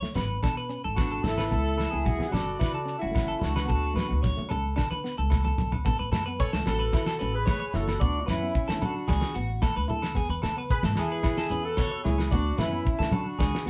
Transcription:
Already playing: clean electric guitar C#5
0.02 clean electric guitar A3, snare, high conga
0.14 upright bass G#1, clean electric guitar B3 B4, snare, low conga, low agogo, shekere
0.29 shekere
0.43 upright bass B2, clean electric guitar D4 A4, kick, snare, low agogo, shekere
0.57 clean electric guitar B4
0.69 clean electric guitar C#4, shekere
0.84 upright bass G#1, clean electric guitar A4, shekere
0.95 clean electric guitar B3, horn section D4 F#4, kick, snare, low agogo, shekere
1.11 clean electric guitar A4, shekere
1.23 upright bass G#1, horn section E4 A4, muted clean electric guitar stroke, snare, high conga, low conga, shekere
1.38 clean electric guitar B4, snare, high conga, low agogo
1.50 upright bass C#2, clean electric guitar B3 A4, kick, shekere
1.66 shekere
1.77 clean electric guitar A3 A4, snare, low agogo, shekere
1.90 upright bass C#2, clean electric guitar B3, horn section E4 G#4
2.05 clean electric guitar F#4, kick, low conga, shekere
2.19 clean electric guitar B3, snare, high conga
2.29 clean electric guitar C#4, horn section F#4 D5, low agogo
2.33 upright bass F#1, clean electric guitar A4, snare, low conga, shekere
2.48 shekere
2.59 upright bass C#3, clean electric guitar E4 B4, kick, snare, low agogo, shekere
2.74 clean electric guitar A4
2.86 clean electric guitar C#4, shekere
2.98 horn section C#4 E4, clean electric guitar F#4
3.02 upright bass F#1, shekere
3.11 clean electric guitar A3, low agogo
3.16 kick, snare, shekere
3.28 clean electric guitar A4, shekere
3.39 horn section D4 F#4, clean electric guitar E4, high conga, low conga, shekere
3.43 upright bass C#2, snare
3.56 clean electric guitar B4, snare, high conga, low agogo
3.66 clean electric guitar B3 A4, shekere
3.70 upright bass D2, kick
3.84 shekere
3.94 clean electric guitar A3 B4, snare, low conga, low agogo, shekere
4.08 upright bass D2, clean electric guitar B3, high conga
4.23 clean electric guitar C#5, kick, snare, low conga, shekere
4.37 clean electric guitar A3, high conga, shekere
4.49 upright bass C#2, clean electric guitar C#4 A4, low conga, low agogo, shekere
4.66 shekere
4.76 upright bass D3, clean electric guitar D4 A4, kick, snare, low agogo, shekere
4.91 clean electric guitar B4, high conga, shekere
5.04 clean electric guitar B3, snare, shekere
5.18 upright bass C#2, clean electric guitar A4, shekere
5.30 clean electric guitar A3, kick, snare, high conga, low agogo, shekere
5.45 clean electric guitar A4, high tom, high conga, shekere
5.58 upright bass B1, mid tom, low conga, shekere
5.72 floor tom, low conga, low agogo, shekere
5.85 upright bass A1, clean electric guitar B3 A4, kick, snare, shekere
5.99 upright bass A1, clean electric guitar B4
6.12 upright bass F#2, clean electric guitar A3 A4, snare, low conga, low agogo, shekere
6.26 clean electric guitar B3 B4
6.40 horn section A4 C#5, kick, shekere
6.53 upright bass C#2, clean electric guitar A3 A4, snare, high conga
6.66 upright bass A1, clean electric guitar C#4, horn section F#4 A4, snare, low conga, low agogo, shekere
6.79 clean electric guitar B4
6.93 clean electric guitar E4, kick, snare, high conga, low agogo, shekere
7.06 clean electric guitar A4, snare
7.19 upright bass A1, clean electric guitar C#4 B4, shekere
7.34 horn section G#4 B4
7.46 clean electric guitar A3 C#5, kick, snare, high conga, low agogo, shekere
7.60 clean electric guitar C#5
7.74 upright bass F#1, clean electric guitar E4, horn section F#4 A4, snare, low conga, shekere
7.88 snare, low agogo
8.00 upright bass D2, clean electric guitar B3 D5, horn section D4 F#4, kick, shekere
8.21 horn section F#4
8.26 upright bass F#2, clean electric guitar A3 B4, horn section C#4 E4, snare, low conga, low agogo, shekere
8.42 clean electric guitar B3
8.55 kick, shekere
8.68 upright bass D3, clean electric guitar A3 A4, snare, high conga
8.82 clean electric guitar C#4, horn section D4 F#4, low conga, low agogo, shekere
9.08 upright bass C#2, clean electric guitar D4 G#4, kick, snare, high conga, low agogo, shekere
9.21 snare
9.35 upright bass A1, clean electric guitar B3 F#4, shekere
9.62 clean electric guitar A3 A4, kick, snare, high conga, low agogo, shekere
9.77 upright bass D2, clean electric guitar B4
9.88 clean electric guitar E4 A4, low conga, shekere
10.02 snare, low agogo
10.15 upright bass E2, clean electric guitar B3 G#4, kick, snare, shekere
10.29 upright bass E2, clean electric guitar B4
10.42 upright bass C#3, clean electric guitar A3 A4, snare, low conga, low agogo
10.57 clean electric guitar B3 B4
10.70 horn section G#4 B4, kick, shekere
10.83 upright bass G#2, clean electric guitar A3 A4, snare, high conga
10.96 upright bass E2, horn section E4 G#4, snare, low agogo, shekere
11.12 clean electric guitar B4
11.23 clean electric guitar E4, kick, snare, high conga, low agogo, shekere
11.37 clean electric guitar A4, snare
11.50 upright bass E2, clean electric guitar C#4 B4, shekere
11.64 horn section F#4 A4
11.77 clean electric guitar B3 C#5, kick, snare, high conga, low agogo, shekere
11.91 clean electric guitar C#5
12.04 upright bass C#2, horn section E4 G#4, clean electric guitar E4, snare, low conga, shekere
12.18 snare, low agogo
12.31 upright bass D2, clean electric guitar B3 D5, horn section D4 F#4, kick, snare, shekere
12.58 upright bass F#2, clean electric guitar A3 B4, horn section C#4 E4, snare, high conga, low conga, low agogo, shekere
12.73 clean electric guitar B3
12.85 kick, shekere
12.99 upright bass D3, clean electric guitar A3 A4, snare, high conga
13.11 clean electric guitar C#4, horn section D4 F#4, low conga, low agogo, shekere
13.39 upright bass C#2, clean electric guitar D4 G#4, kick, snare, high conga, low agogo, shekere
13.55 snare
13.66 clean electric guitar B3 F#4

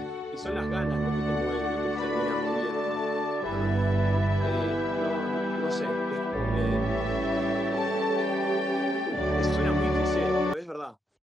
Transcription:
Already playing: violin section F#4 A4 F#5
0.45 cello section D2, double bass section D2, bassoon D3, violin section A3 D4, french horn section A3 D4, clarinet F#4, cor anglais D5, flute A6
0.70 violin section A3
0.96 violin section A3 F#5, viola section F#4
1.21 violin section A3
1.46 violin section A3
1.71 violin section A3
1.96 violin section A3 B5, viola section B4
2.20 violin section A3
2.44 violin section A3 A5, viola section A4
2.68 violin section A3
2.93 violin section A3
3.19 violin section A3
3.43 double bass section G1, cello section G2, bassoon E3, violin section G3 E4 E5, french horn section G3 B3, viola section E4, clarinet G4, cor anglais B4
3.68 violin section B3
3.92 violin section G3
4.18 violin section B3
4.41 violin section G3, flute G6
4.65 violin section B3
4.90 violin section G3
5.14 violin section B3
5.37 violin section G3
5.61 violin section B3
5.84 violin section G3
6.09 violin section B3
6.33 double bass section A1, cello section A2, violin section G3 G4, french horn section C#4, cor anglais C#5, flute A6
6.57 violin section A3
6.79 violin section C#4 E5, viola section E4
7.02 violin section A3
7.26 violin section G3
7.49 violin section A3
7.72 violin section C#4 A5, viola section A4
7.96 violin section A3
8.20 violin section G3 G5, viola section G4
8.44 violin section A3
8.67 violin section C#4
8.91 violin section A3
9.15 double bass section D2, cello section D3, french horn section F#3 D4, bassoon F#3, violin section A3 F#4 D5, viola section D4, clarinet F#4, cor anglais D5
9.39 violin section D4
9.62 violin section A3
9.87 violin section D4
10.11 violin section A3
10.34 violin section D4

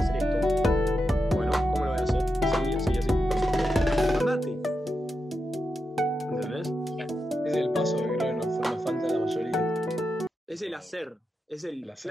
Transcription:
Already playing: 808-style bass E1, synth keys D3 G3
0.00 steel-string acoustic guitar E4, synth keys E4
0.20 steel-string acoustic guitar D4, closed hi-hat
0.41 synth keys D3 G3 E4, steel-string acoustic guitar F#4, closed hi-hat
0.50 closed hi-hat
0.57 closed hi-hat
0.64 808-style bass E1, synth keys D3 G3 E4, steel-string acoustic guitar A4, synth pluck B4, kick, closed hi-hat
0.87 closed hi-hat
0.98 steel-string acoustic guitar B4
1.09 808-style bass E1, steel-string acoustic guitar A4, synth pluck D5, kick, closed hi-hat
1.30 808-style bass B1, synth keys D3 G3 E4, steel-string acoustic guitar F#4, kick, closed hi-hat
1.53 snare, clap, closed hi-hat
1.75 steel-string acoustic guitar E4, closed hi-hat
1.98 steel-string acoustic guitar F#4, closed hi-hat
2.09 808-style bass E1, kick
2.20 closed hi-hat
2.28 closed hi-hat
2.35 closed hi-hat
2.41 synth keys D3 G3 E4, steel-string acoustic guitar G4, synth pluck E5, closed hi-hat
2.53 cross-stick, snare, clap
2.65 closed hi-hat
2.72 synth keys D3, steel-string acoustic guitar A4, closed hi-hat
2.76 synth keys G3 E4, closed hi-hat
2.87 808-style bass E1, steel-string acoustic guitar G4, kick, closed hi-hat
2.94 closed hi-hat
3.02 closed hi-hat
3.08 808-style bass E1, synth keys D3 G3 E4, steel-string acoustic guitar F#4, kick, closed hi-hat
3.31 snare, closed hi-hat
3.37 snare
3.42 snare
3.48 snare
3.52 synth keys D3 G3 G4, steel-string acoustic guitar E4, snare, closed hi-hat
3.59 snare
3.65 snare
3.70 snare
3.75 808-style bass E1, steel-string acoustic guitar D4, kick, snare, closed hi-hat
3.81 snare
3.87 snare
3.92 snare
3.97 synth keys D3 G3 E4, steel-string acoustic guitar F#4, snare, open hi-hat
4.04 snare
4.09 snare
4.15 snare
4.20 synth keys D3 B3 A4, synth pluck B4, closed hi-hat
4.42 closed hi-hat
4.54 steel-string acoustic guitar B4
4.65 steel-string acoustic guitar A4, synth pluck D5, closed hi-hat
4.85 synth keys D3 B3 A4, steel-string acoustic guitar F#4, closed hi-hat
5.09 closed hi-hat
5.31 steel-string acoustic guitar E4, closed hi-hat
5.53 steel-string acoustic guitar F#4, closed hi-hat
5.76 closed hi-hat
5.97 synth keys D3 B3 A4, steel-string acoustic guitar A4, synth pluck F#5, closed hi-hat
6.20 closed hi-hat
6.30 synth keys D3 B3 A4, steel-string acoustic guitar B4
6.42 steel-string acoustic guitar A4, closed hi-hat
6.64 synth keys D3 B3 A4, steel-string acoustic guitar F#4, closed hi-hat
6.87 closed hi-hat
7.09 synth keys D3 B3 A4, steel-string acoustic guitar E4, closed hi-hat
7.31 steel-string acoustic guitar D4, closed hi-hat
7.53 synth keys D3 B3 A4, steel-string acoustic guitar F#4, closed hi-hat
7.75 synth keys E3 A3 F#4, steel-string acoustic guitar A4, synth pluck C#5, closed hi-hat
7.98 closed hi-hat
8.09 steel-string acoustic guitar B4
8.20 steel-string acoustic guitar A4, synth pluck E5, closed hi-hat
8.42 synth keys E3 A3 F#4, steel-string acoustic guitar F#4, closed hi-hat
8.64 snare, clap, closed hi-hat
8.87 steel-string acoustic guitar E4, closed hi-hat
9.09 steel-string acoustic guitar F#4, closed hi-hat
9.31 closed hi-hat
9.52 synth keys E3 A3 F#4, steel-string acoustic guitar A4, synth pluck F#5, closed hi-hat
9.76 closed hi-hat
9.83 synth keys E3 A3, closed hi-hat
9.87 synth keys F#4, steel-string acoustic guitar B4, closed hi-hat
9.98 steel-string acoustic guitar A4, closed hi-hat
10.19 synth keys E3 A3 F#4, steel-string acoustic guitar F#4, closed hi-hat

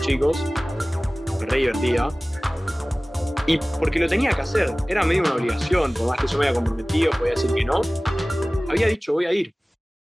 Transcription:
Already playing: analog synth pad E4 G4 D5
0.10 acid bass E2, kick, closed hi-hat, cabasa
0.22 sub bass E2, closed hi-hat, cabasa
0.33 sub bass E2, digital synth lead D4, open hi-hat, cabasa
0.46 closed hi-hat, cabasa
0.57 acid bass F2, kick, clap, closed hi-hat, cabasa
0.69 acid bass A2, closed hi-hat, cabasa
0.80 sub bass E2, acid bass E2, open hi-hat, cabasa, high woodblock
0.92 acid bass E2, closed hi-hat, cabasa
1.03 acid bass E2, kick, closed hi-hat, cabasa
1.16 closed hi-hat, cabasa
1.27 sub bass E2, acid bass G2, open hi-hat, cabasa
1.39 closed hi-hat, cabasa
1.50 kick, clap, closed hi-hat, cabasa
1.63 acid bass E2, cabasa
1.74 sub bass E2, acid bass E2, digital synth lead D4, open hi-hat, cabasa
1.86 acid bass E2, closed hi-hat, cabasa
1.97 acid bass D2, analog synth pad D4 A4 C5 F5, kick, closed hi-hat, cabasa
2.09 sub bass D2, closed hi-hat, cabasa
2.21 sub bass D2, open hi-hat, cabasa
2.33 closed hi-hat, cabasa
2.44 acid bass E2, kick, clap, closed hi-hat, cabasa
2.56 acid bass G2, closed hi-hat, cabasa
2.67 acid bass D2, sub bass D2, open hi-hat, cabasa, high woodblock
2.80 acid bass D2, closed hi-hat, cabasa
2.91 acid bass D2, kick, closed hi-hat, cabasa
3.03 closed hi-hat, cabasa
3.14 sub bass D2, acid bass F2, open hi-hat, cabasa
3.27 closed hi-hat, cabasa
3.38 kick, clap, closed hi-hat, cabasa
3.50 acid bass D2, cabasa
3.61 acid bass D2, sub bass D2, open hi-hat, cabasa
3.73 acid bass D2, closed hi-hat, cabasa
3.85 acid bass D2, kick, closed hi-hat, cabasa
3.97 sub bass D2, closed hi-hat, cabasa
4.08 sub bass D2, open hi-hat, cabasa
4.21 closed hi-hat, cabasa
4.31 acid bass E2, kick, clap, closed hi-hat, cabasa
4.44 acid bass G2, closed hi-hat, cabasa
4.55 acid bass D2, sub bass D2, open hi-hat, cabasa, high woodblock
4.67 acid bass D2, closed hi-hat, cabasa
4.78 acid bass D2, kick, closed hi-hat, cabasa
4.91 closed hi-hat, cabasa
5.02 acid bass D2, sub bass D2, open hi-hat, cabasa
5.14 acid bass D3, closed hi-hat, cabasa
5.25 snare, clap, closed hi-hat, cabasa
5.38 acid bass C3, closed hi-hat, cabasa
5.49 acid bass D2, sub bass D2, open hi-hat, cabasa, high woodblock
5.61 acid bass D3, snare, closed hi-hat, cabasa
5.72 acid bass E2, analog synth pad E4 G4 D5, kick, crash, cabasa
5.85 sub bass E2, closed hi-hat, cabasa
5.96 sub bass E2, cross-stick, snare, open hi-hat, cabasa
6.08 closed hi-hat, cabasa
6.19 acid bass F2, kick, clap, cabasa
6.31 acid bass A2, cross-stick, snare, closed hi-hat, cabasa
6.42 sub bass E2, acid bass E2, open hi-hat, cabasa, high woodblock
6.55 acid bass E2, closed hi-hat, cabasa
6.66 acid bass E2, kick, cross-stick, cabasa
6.79 cabasa
6.89 sub bass E2, acid bass G2, snare, open hi-hat, cabasa
7.02 cross-stick, clap, closed hi-hat, cabasa
7.13 kick, clap, cabasa
7.25 acid bass E2, cabasa
7.36 acid bass E2, sub bass E2, digital synth lead G4, cross-stick, open hi-hat, cabasa
7.49 acid bass E2, digital synth lead G4, closed hi-hat, cabasa
7.60 acid bass E2, kick, cabasa
7.72 sub bass E2, cross-stick, closed hi-hat, cabasa
7.83 sub bass E2, snare, open hi-hat, cabasa
7.95 closed hi-hat, cabasa
8.06 acid bass F2, digital synth lead G4, kick, cross-stick, clap, cabasa
8.19 acid bass A2, snare, clap, closed hi-hat, cabasa
8.30 acid bass E2, sub bass E2, open hi-hat, cabasa, high woodblock
8.42 acid bass E2, cross-stick, closed hi-hat, cabasa
8.53 acid bass E2, kick, cabasa
8.66 cabasa
8.77 sub bass E2, acid bass G2, cross-stick, snare, open hi-hat, cabasa
8.89 closed hi-hat, cabasa

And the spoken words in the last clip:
chicos, me re divertía, y porque lo tenía que hacer, era medio una obligación, por más que yo me había comprometido, podía decir que no, había dicho voy a ir,